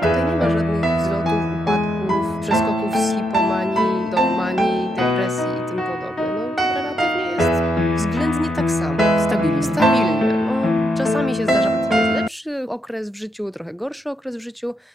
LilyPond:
<<
  \new Staff \with { instrumentName = "Grand piano" } { \time 3/4 \key a \minor \tempo 4 = 73 << { e''8 d''8 e''8 gis''8 gis''8 b''8 | a''8 g''8 a''8 b''8 a''8 g''8 | fis''4. r8 fis''8 f''8 | e''2 e''4 |
a''2 e''8 f''8 | } \\ { <gis' b'>4. r4. | <c'' e''>4. r4. | <b' dis''>4. r4. | <gis' b'>2 <gis' b'>4 |
<c'' e''>2 r4 | } >> }
  \new Staff \with { instrumentName = "Grand piano" } { \time 3/4 \key a \minor e,8 e8 b8 e8 gis8 e8 | a,8 a8 e'8 a8 c'8 a8 | b,8 dis'8 fis'8 dis'8 fis'8 dis'8 | e,8 e8 b8 e8 gis8 e8 |
a,8 a8 e8 a8 c'8 a8 | }
>>